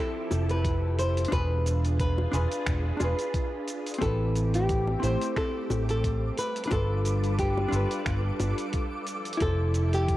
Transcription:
0.00 1.28 F3 medium
0.00 1.28 C4 medium
0.00 1.26 E4 medium
0.00 1.29 E4 medium
0.00 1.27 G4 medium
0.00 1.29 G4 medium
0.00 0.50 A4 loud
0.00 1.29 A4 medium
0.31 1.24 F1 medium
0.31 high bongo medium
0.31 cabasa medium
0.49 0.99 B4 loud
0.49 closed hi-hat soft
0.49 cabasa soft
0.64 kick loud
0.64 closed hi-hat medium
0.64 cabasa soft
0.98 1.32 C5 loud
0.98 closed hi-hat soft
0.98 cabasa medium
1.17 closed hi-hat soft
1.17 cabasa soft
1.25 2.28 D4 medium
1.25 closed hi-hat medium
1.31 2.25 E1 medium
1.31 3.99 D4 medium
1.31 2.29 F4 medium
1.31 3.99 F4 medium
1.31 3.99 G#4 medium
1.31 2.30 G#4 medium
1.31 1.99 B4 loud
1.31 kick loud
1.31 closed hi-hat soft
1.31 high bongo medium
1.31 cabasa soft
1.35 2.31 B4 loud
1.66 closed hi-hat soft
1.66 cabasa medium
1.84 closed hi-hat soft
1.84 cabasa soft
1.99 2.63 B4 medium
1.99 kick loud
1.99 closed hi-hat medium
1.99 cabasa soft
2.18 high bongo medium
2.31 2.45 E1 loud
2.31 2.96 D4 loud
2.31 2.97 F4 medium
2.31 2.98 G#4 loud
2.31 2.99 B4 loud
2.31 closed hi-hat soft
2.31 cabasa medium
2.52 closed hi-hat soft
2.52 cabasa soft
2.66 2.90 E1 medium
2.66 finger snap medium
2.66 kick loud
2.66 closed hi-hat medium
2.66 cabasa soft
2.97 3.13 E1 medium
2.97 3.96 D4 medium
2.97 3.97 F4 medium
2.97 closed hi-hat soft
2.97 high bongo medium
2.97 cabasa medium
3.02 3.99 G#4 medium
3.02 4.00 B4 loud
3.19 closed hi-hat soft
3.19 cabasa soft
3.34 kick loud
3.34 closed hi-hat soft
3.34 cabasa soft
3.68 closed hi-hat soft
3.68 cabasa medium
3.86 closed hi-hat soft
3.86 cabasa soft
3.94 closed hi-hat medium
3.98 4.94 A1 loud
3.98 6.35 A3 medium
3.98 4.98 C4 medium
3.98 6.35 C4 medium
3.98 4.99 E4 medium
3.98 6.35 G4 medium
3.98 4.56 A4 loud
3.98 10.16 D6 medium
3.98 kick loud
3.98 closed hi-hat medium
3.98 high bongo medium
3.98 cabasa soft
4.03 5.00 G4 medium
4.03 5.01 B4 loud
4.35 closed hi-hat soft
4.35 cabasa medium
4.54 5.00 G4 loud
4.54 closed hi-hat soft
4.54 cabasa soft
4.69 kick loud
4.69 closed hi-hat medium
4.69 cabasa soft
4.87 high bongo medium
5.00 5.15 A1 loud
5.00 6.34 C4 medium
5.00 6.35 E4 medium
5.00 closed hi-hat soft
5.00 cabasa medium
5.04 6.36 G4 medium
5.04 5.37 C5 loud
5.04 6.38 C5 medium
5.21 closed hi-hat soft
5.21 cabasa soft
5.36 5.89 A4 loud
5.36 finger snap medium
5.36 kick loud
5.36 closed hi-hat medium
5.36 cabasa soft
5.70 6.29 A1 medium
5.70 high bongo medium
5.70 cabasa medium
5.89 6.38 A4 loud
5.89 closed hi-hat soft
5.89 cabasa soft
6.04 kick medium
6.04 closed hi-hat medium
6.04 cabasa soft
6.37 9.05 G3 medium
6.37 9.04 F4 medium
6.37 10.16 A4 medium
6.37 9.04 B4 medium
6.37 6.65 B4 loud
6.37 closed hi-hat soft
6.37 cabasa medium
6.56 closed hi-hat soft
6.56 cabasa soft
6.64 7.67 D4 medium
6.64 6.72 B4 medium
6.64 closed hi-hat medium
6.70 7.64 G1 loud
6.70 7.68 F4 medium
6.70 7.69 A4 medium
6.70 7.35 A4 medium
6.70 kick loud
6.70 closed hi-hat medium
6.70 high bongo medium
6.70 cabasa soft
6.75 7.70 B4 loud
7.05 closed hi-hat soft
7.05 cabasa medium
7.24 closed hi-hat soft
7.24 cabasa soft
7.39 8.03 G4 medium
7.39 kick loud
7.39 closed hi-hat medium
7.39 cabasa soft
7.58 high bongo medium
7.69 7.84 G1 loud
7.69 9.03 D4 loud
7.69 9.05 F4 medium
7.73 9.06 A4 medium
7.73 9.07 B4 loud
7.73 closed hi-hat soft
7.73 cabasa medium
7.91 closed hi-hat soft
7.91 cabasa soft
8.06 8.29 G1 medium
8.06 finger snap medium
8.06 kick loud
8.06 closed hi-hat medium
8.06 cabasa soft
8.40 8.52 G1 medium
8.40 closed hi-hat soft
8.40 high bongo medium
8.40 cabasa medium
8.58 closed hi-hat soft
8.58 cabasa soft
8.73 kick medium
8.73 closed hi-hat medium
8.73 cabasa soft
9.06 10.16 F3 medium
9.06 10.16 E4 medium
9.06 10.16 G4 medium
9.06 closed hi-hat soft
9.06 cabasa medium
9.25 closed hi-hat soft
9.25 cabasa soft
9.33 closed hi-hat medium
9.38 10.16 F1 loud
9.38 10.16 E4 medium
9.38 10.16 G4 medium
9.38 kick loud
9.38 closed hi-hat medium
9.38 cabasa soft
9.42 10.16 A4 medium
9.42 9.94 A4 loud
9.42 10.16 C5 loud
9.42 high bongo medium
9.74 closed hi-hat soft
9.74 cabasa medium
9.93 10.16 G4 loud
9.93 closed hi-hat soft
9.93 cabasa soft
10.08 kick medium
10.08 closed hi-hat medium
10.08 cabasa soft

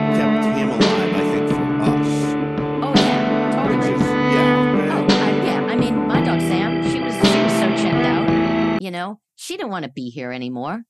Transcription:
0.00 1.47 D2 loud
0.00 0.08 D3 medium
0.00 0.75 A3 medium
0.00 0.82 A3 loud
0.08 0.24 D3 medium
0.08 ride soft
0.26 0.43 D3 medium
0.44 0.60 D3 medium
0.44 ride medium
0.62 0.96 D3 medium
0.79 1.60 F#3 medium
0.79 1.83 A3 medium
0.79 snare loud
0.79 ride medium
0.97 1.15 D3 medium
1.15 1.32 D3 medium
1.15 ride soft
1.34 1.50 D3 medium
1.50 1.84 C2 medium
1.50 1.67 D3 medium
1.50 kick medium
1.50 ride soft
1.69 1.85 D3 medium
1.86 3.61 D2 loud
1.86 2.04 D3 medium
1.86 kick loud
1.86 ride medium
2.05 2.21 D3 soft
2.22 2.39 D3 medium
2.22 ride soft
2.40 2.57 D3 medium
2.58 2.75 D3 medium
2.58 kick medium
2.58 ride medium
2.77 3.10 D3 medium
2.94 3.68 A3 loud
2.94 5.04 B3 medium
2.94 snare loud
2.94 ride medium
3.12 3.29 D3 medium
3.30 3.46 D3 medium
3.30 ride soft
3.48 3.64 D3 medium
3.65 3.98 C2 medium
3.65 3.83 D3 medium
3.65 4.01 B3 medium
3.65 kick medium
3.65 ride medium
3.84 3.99 D3 medium
4.01 5.75 D2 loud
4.01 4.17 D3 medium
4.01 4.75 B3 loud
4.01 kick loud
4.01 ride medium
4.19 4.35 D3 soft
4.37 4.53 D3 medium
4.37 ride soft
4.55 4.72 D3 medium
4.72 4.90 D3 medium
4.72 5.08 G3 medium
4.72 ride medium
4.92 5.25 D3 medium
5.07 5.85 G3 medium
5.07 6.12 B3 medium
5.07 snare loud
5.07 ride medium
5.26 5.42 D3 medium
5.43 5.59 D3 medium
5.43 ride soft
5.61 5.78 D3 medium
5.79 6.12 D2 medium
5.79 5.95 D3 medium
5.79 kick medium
5.79 ride medium
5.96 6.14 D3 medium
6.13 7.89 E2 loud
6.13 8.79 C3 medium
6.13 6.30 E3 medium
6.13 8.79 E3 medium
6.13 8.79 G3 medium
6.13 8.26 G4 medium
6.13 kick loud
6.13 ride medium
6.32 6.48 E3 soft
6.50 6.65 E3 medium
6.50 ride soft
6.67 6.83 E3 medium
6.85 7.00 E3 medium
6.85 kick medium
6.85 ride medium
7.02 7.37 E3 medium
7.20 8.79 C3 medium
7.20 7.90 A3 loud
7.20 snare loud
7.20 ride medium
7.38 7.53 E3 soft
7.55 7.72 E3 medium
7.55 ride soft
7.74 7.91 E3 medium
7.92 8.26 D2 medium
7.92 8.08 E3 medium
7.92 8.10 B3 loud
7.92 kick medium
7.92 ride medium
8.10 8.26 E3 medium
8.27 8.79 E2 loud
8.27 8.43 E3 medium
8.27 8.79 A3 loud
8.27 8.79 F#4 medium
8.27 kick loud
8.27 ride medium
8.45 8.62 E3 medium
8.63 8.79 E3 medium
8.63 ride soft

